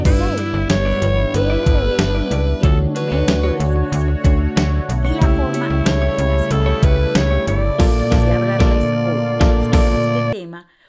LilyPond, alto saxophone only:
\new Staff \with { instrumentName = "Alto saxophone" } { \time 4/4 \key g \lydian \tempo 4 = 93 e'4 cis''4 b'2 | a'8 b'4 r2 r8 | e'4 cis''4 a'8 b'8 cis''8 d''8~ | d''2. d''4 | }